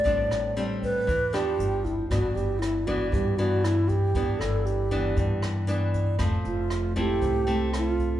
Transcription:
<<
  \new Staff \with { instrumentName = "Alto flute" } { \time 4/4 \key g \major \tempo 4 = 117 d''4 r8 b'4 g'4 e'8 | fis'8 g'8 e'8 fis'8 g'8 fis'8 e'8 g'8~ | g'8 a'8 g'4. r4. | r8 f'4 g'4. f'4 | }
  \new Staff \with { instrumentName = "Nylon-string guitar" } { \time 4/4 \key g \major << { <g c' d'>4 <g c' d'>4 r8 <f b d'>4. | <e b d'>4. <e b d'>4 <e b d'>4. | <e b d'>4. <e b d'>4. <e b d'>4 | <a c'>4. <a c' e'>4 <a c'>4. | } \\ { a,2 e4 r4 | g,2 g,2 | g,2 g,2 | f2 c2 | } >> }
  \new Staff \with { instrumentName = "Upright bass" } { \clef bass \time 4/4 \key g \major a,,8 a,,4. e,4 g,,4 | g,,8 g,,4. g,2 | g,,8 g,,4. g,2 | f,,8 f,,4. c,2 | }
  \new DrumStaff \with { instrumentName = "Drums" } \drummode { \time 4/4 <hh bd>8 <hh ss>8 hh8 <hh bd>8 <hh bd>8 <hh ss>8 hh8 <hh bd>8 | <hh bd ss>8 hh8 <hh ss>8 <hh bd>8 <hh bd>8 hh8 <hh ss>8 <hh bd>8 | <hh bd>8 <hh ss>8 hh8 <hh bd>8 <hh bd>8 <hh ss>8 hh8 <hh bd>8 | <hh bd ss>8 hh8 <hh ss>8 <hh bd>8 <hh bd>8 hh8 <hh ss>8 <hh bd>8 | }
>>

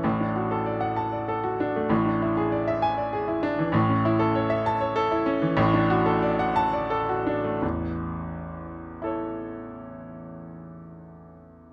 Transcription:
\new Staff \with { instrumentName = "Grand piano" } { \time 3/4 \key a \major \tempo 4 = 95 << { r4. a''8 r4 | r4. gis''8 r4 | r4. a''8 r4 | r4. a''8 r4 |
r2 <e' a' cis''>4~ | <e' a' cis''>2. | } \\ { <a,, a,>16 d'16 fis'16 a'16 d''16 fis''8 d''16 a'16 fis'16 d'16 a16 | <a,, a,>16 d'16 e'16 gis'16 d''16 e''8 d''16 gis'16 e'16 d'16 e16 | <a,, a,>16 cis'16 e'16 a'16 cis''16 e''8 cis''16 a'16 e'16 cis'16 e16 | <a,, a,>16 d'16 fis'16 a'16 d''16 fis''8 d''16 a'16 fis'16 d'16 a16 |
<a,, e,>2.~ | <a,, e,>2. | } >> }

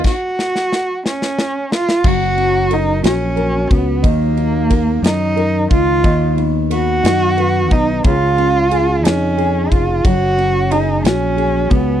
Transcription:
<<
  \new Staff \with { instrumentName = "Cello" } { \time 6/8 \key fis \major \tempo 4. = 60 fis'4. cis'4 eis'8 | fis'4 dis'8 cis'4 b8 | ais4. dis'4 eis'8~ | eis'8 r8 fis'4. dis'8 |
eis'4. cis'4 eis'8 | fis'4 dis'8 cis'4 b8 | }
  \new Staff \with { instrumentName = "Nylon-string guitar" } { \time 6/8 \key fis \major r2. | fis8 cis'8 ais'8 fis'8 ais'8 cis'8 | dis8 dis'8 ais'4 ais'8 dis'8 | dis8 b8 b'8 dis'8 b'8 b8 |
cis8 cis'8 gis'8 dis'8 gis'8 cis'8 | fis8 cis'8 gis'8 fis'8 gis'8 cis'8 | }
  \new Staff \with { instrumentName = "Fingered electric bass" } { \clef bass \time 6/8 \key fis \major r2. | fis,,4. ais,,4 cis,8 | dis,4. fis,4 cis,8 | dis,4. fis,4 b,,8 |
cis,4. eis,4 eis,,8 | fis,,4. ais,,4 cis,8 | }
  \new DrumStaff \with { instrumentName = "Drums" } \drummode { \time 6/8 <cymc bd sn>8 sn16 sn16 sn8 sn16 sn16 sn8 sn16 sn16 | <cymc bd>8 cymr8 cymr8 <cymr sn>8 cymr8 <bd cymr>8 | <bd cymr>8 cymr8 <bd cymr>8 <cymr sn>8 cymr8 <bd cymr>8 | <bd cymr>8 cymr8 cymr8 <cymr sn>8 cymr8 <bd cymr>8 |
<bd cymr>8 cymr8 cymr8 <cymr sn>8 cymr8 <bd cymr>8 | <bd cymr>8 cymr8 cymr8 <cymr sn>8 cymr8 <bd cymr>8 | }
>>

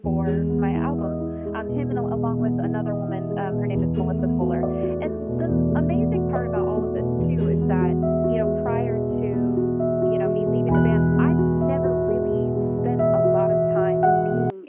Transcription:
<<
  \new Staff \with { instrumentName = "Grand piano" } { \time 4/4 \key e \major \tempo 4 = 66 << { r1 | r1 | r1 | <gis'' b'' fis'''>1 | } \\ { r1 | r1 | r1 | r2 r8 e''4 fis''8 | } >> }
  \new Staff \with { instrumentName = "Grand piano" } { \time 4/4 \key e \major e,16 gis16 b16 e'16 dis''16 e'16 gis16 b,16 gis16 b,16 b16 e'16 dis''16 e'16 gis16 b,16 | e,16 a16 b16 fis'16 d''16 fis'16 a16 b,16 e,16 a16 b16 fis'16 d''16 fis'16 a16 b,16 | e,16 gis16 b16 fis'16 e''16 fis'16 gis16 b,16 gis16 b,16 b16 fis'16 e''16 fis'16 gis16 b,16 | e,16 gis16 b16 fis'16 e''16 fis'16 gis16 b,16 gis16 b,16 b16 fis'16 e''16 fis'16 gis16 b,16 | }
>>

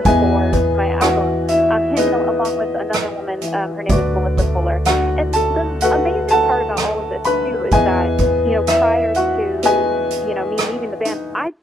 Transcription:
<<
  \new Staff \with { instrumentName = "Upright piano" } { \time 4/4 \key e \major \tempo 4 = 63 <gis' b' dis'' gis''>4 <fis' fis''>8 <e' e''>8 <dis' gis' b' dis''>4. r8 | <d' fis' b' d''>4 <fis' fis''>8 <a' a''>8 <fis' a' b' fis''>8 <a' fis'' a''>4 <b' b''>8 | <gis' b' dis'' gis''>4 e''8 <fis' fis''>8 <gis' b' dis'' gis''>4. r8 | }
  \new Staff \with { instrumentName = "Upright piano" } { \time 4/4 \key e \major e8 b8 e4 b4. e8 | d8 a8 d4 a4. d8 | e8 b8 e'4 b4. dis'8 | }
  \new Staff \with { instrumentName = "Upright bass" } { \clef bass \time 4/4 \key e \major e,1 | d,1 | e,1 | }
  \new DrumStaff \with { instrumentName = "Drums" } \drummode { \time 4/4 <hh bd>8 <hh bd>8 <hh ss>8 hh8 hh8 hh8 <hh ss>8 hh8 | <hh bd>8 <hh bd>8 <hh ss>8 hh8 hh8 hh8 <hh ss>8 hh8 | <hh bd>8 <hh bd>8 <hh ss>8 hh8 hh8 hh8 <hh ss>8 hh8 | }
>>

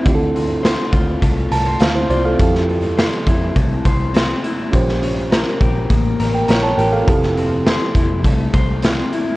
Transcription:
<<
  \new Staff \with { instrumentName = "Reed electric piano" } { \time 4/4 \key f \major \tempo 4 = 102 << { r2 r8 a''8 f''16 <e' c''>16 <f' c'' d''>16 <a' f''>16~ | <a' f''>16 r2. r8. | r2 r8. <bes' g''>16 <des'' bes''>16 <des'' a''>16 <bes' g''>16 <a' f''>16~ | <a' f''>16 r2. r8. | } \\ { <c' e' f' g' a'>1 | <c' e' g' a'>1 | <des' f' g' c''>1 | <c' e' g' a'>1 | } >> }
  \new Staff \with { instrumentName = "Clean electric guitar" } { \time 4/4 \key f \major d8 c'8 c''8 f'8 a8 bes'16 c''16 c'8 f'8 | f8 c'8 c''8 e'8 a8 c''8 c'8 e'8 | bes,8 des'8 bes'8 g'8 bes8 bes'8 des'8 g'8 | f8 c'8 c''8 e'8 a8 c''8 c'8 e'8 | }
  \new Staff \with { instrumentName = "Picked electric bass" } { \clef bass \time 4/4 \key f \major d,4~ d,16 r16 d,8 c,8 c,8 d,8 c,8 | f,4~ f,16 r16 f,8 c,8 c,4 r8 | bes,,4~ bes,,16 r16 bes,,8 a,,8 a,,8 bes,,8 a,,8 | f,,4~ f,,16 r16 f,,8 c,8 c,4 r8 | }
  \new DrumStaff \with { instrumentName = "Drums" } \drummode { \time 4/4 <hh bd>8 hh8 <hh sn>8 <hh bd>8 <hh bd>8 hh8 <hh sn>8 hh8 | <hh bd>16 sn16 hh8 <hh sn>8 <hh bd>8 <hh bd>8 <hh bd>8 <hh sn>8 hh8 | <hh bd>16 sn16 hh8 <hh sn>8 <hh bd>8 <hh bd>8 hh8 <hh sn>8 hh8 | <hh bd>16 sn16 hh8 <hh sn>8 <hh bd>8 <hh bd>8 <hh bd>8 <hh sn>8 hh8 | }
>>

